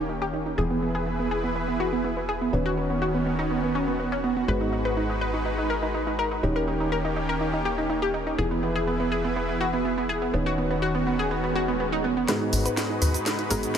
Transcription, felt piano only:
Already playing: D#3 C#4 D#4 G4
0.58 E3 B3 E4 G#4
2.53 D#3 C#4 D#4 B4
4.48 G#2 B3 F#4 G#4
6.43 D#3 C#4 D#4 G4
8.38 E3 B3 E4 G#4
10.34 D#3 C#4 D#4 B4
12.28 G#2 B3 F#4 G#4
13.50 G#2 B3 F#4 G#4

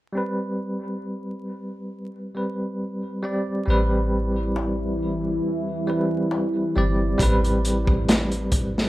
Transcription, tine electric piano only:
0.12 G3 C4
0.17 B4
2.35 G3 C4 B4
3.22 G3 C4 D5
3.66 G3 C4
3.70 B4
5.87 G3 C4 B4
6.75 G3 C4 D5
7.18 G3 C4
7.23 B4

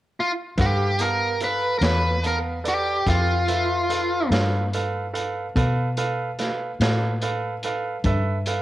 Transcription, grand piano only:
0.57 A4 B4 F5
1.00 B3 F5 A5
1.41 A4 B4 F5
1.83 A4 B4 F5
2.23 B3 F5 A5
2.64 A4 B4 D5
3.07 A4 B4 G5
3.48 A4 B4 E5
3.89 A4 B4 F5
4.31 A4 B4 F5
4.74 A4 B4 F5
5.13 A4 B4 F5
5.56 A4 B4 F5
5.98 A4 B4 F5
6.39 A4 B4 F5
6.81 A4 B4 F5
7.22 A4 B4 F5
7.64 A4 B4 F5
8.05 A4 B4 E5
8.47 A4 B4 F5

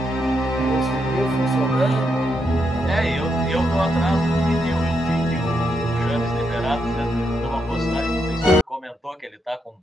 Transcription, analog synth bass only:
0.20 C4
0.58 C3
0.96 C3
1.33 C3
1.70 C3
2.08 C4
2.46 E2
2.83 E2
3.21 E3
3.59 E2
3.96 E2
4.34 E2
4.71 E2
5.09 E3
5.46 A#2
5.84 A#2
6.21 A#3
6.59 A#2
6.96 A#2
7.34 A#2
7.71 A#2
8.08 A#3
8.45 D#3

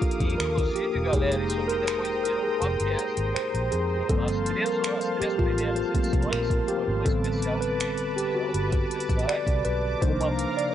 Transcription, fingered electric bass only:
0.02 muted fingered electric bass stroke
0.21 F2
0.40 D#2
0.95 E1
1.13 F1
2.62 F1
2.80 G1
3.17 G#1
3.36 muted fingered electric bass stroke
3.54 A#1
3.73 F2
4.10 G1
5.21 muted fingered electric bass stroke
5.39 A1
5.95 muted fingered electric bass stroke
6.13 C2
6.32 A#1
6.88 G#1
7.06 A1
8.54 G1
9.10 A1
9.47 C2
9.66 B1
10.02 C2

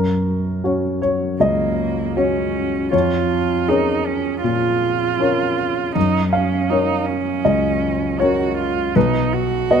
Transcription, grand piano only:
Already playing: F#2 A#4
0.64 C#4 F#4 C#5
1.02 C#5
1.40 C#2 D#5
2.16 C#4 F#4 C#5
2.92 F2 C#5
3.68 C#4 G#4 A#4 C#5
4.44 A#2
5.20 C#4 A#4 C#5
5.95 F#2
6.33 F5
6.70 C#4 A#4 C#5
7.45 C#2 D#5
8.20 C#4 A#4 C#5
8.96 B1 B4
9.70 B3 B4 D#5

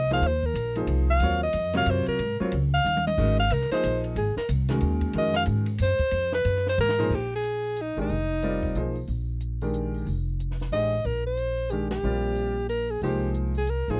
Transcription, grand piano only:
0.11 F3 A#3 D#4 G#4 C5
0.76 F3 A#3 D#4 G#4 C5
1.22 F#3 C4 F4 A#4 C#5
1.74 C3 F#3 F4 A#4 C#5
2.40 F#3 C4 F4 A#4 C#5
3.18 D#3 G#3 C#4 F#4 A#4
3.72 F3 A#3 D#4 G#4 D#5
4.69 D#3 G#3 C#4 F#4 A#4
5.14 D#3 G#3 C#4 F#4 A#4
6.98 F3 A#3 D#4 G#4 C5
7.97 D#3 G#3 D4 G4 A#4
8.43 G3 C4 F4 A#4 D5
8.76 F3 A#3 D#4 G#4 C5
9.62 D#3 G#3 D4 G4 A#4
10.73 G#3 D4 G4 C5 D#5
11.71 D#3 G#3 D4 G4 A#4
12.04 G3 C4 F4 A#4 D5
13.03 F3 G#3 A#3 D#4 C5
13.90 F3 A#3 D#4 G#4 C5

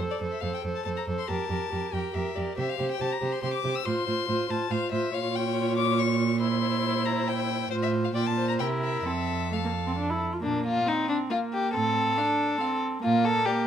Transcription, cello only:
0.21 F2
0.42 F2
0.64 F2
0.86 F2
1.08 F2
1.29 F2
1.50 F2
1.72 F2
1.94 F2
2.15 F2
2.37 F2
2.58 C3
2.79 C3
3.01 C3
3.22 C3
3.43 C3
3.65 C3
3.86 A2
4.08 A2
4.29 A2
4.50 A2
4.71 A2
4.92 A2
5.13 A#2
7.71 A2
8.15 A#2
8.59 C3
9.06 F2
10.43 A#2
11.74 A2
13.04 A#2

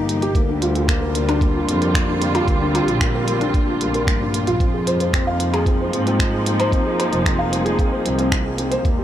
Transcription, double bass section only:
Already playing: G1
0.35 D2
1.68 F2
2.48 D2
2.87 A#1
3.80 A#1
4.07 G2
4.47 A#1
4.60 F2
5.93 G#2
6.72 F2
7.12 F1
8.05 C2
8.85 D#2

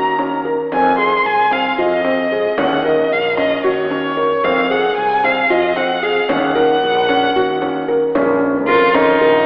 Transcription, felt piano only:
Already playing: F#4
0.19 C#4
0.45 A#4
0.72 C4
0.98 G#4
1.51 C4
1.78 F4
2.05 C4
2.32 G#4
2.58 C#4
2.85 A#4
3.38 C#4
3.64 F#4
3.90 C#4
4.17 A#4
4.44 C4
4.70 G#4
5.24 C4
5.50 F4
5.76 C4
6.03 G#4
6.29 C#4
6.55 A#4
7.09 C#4
7.36 F#4
7.62 C#4
7.88 A#4
8.15 C#4
8.69 A#4
8.95 C#4
9.21 A#4

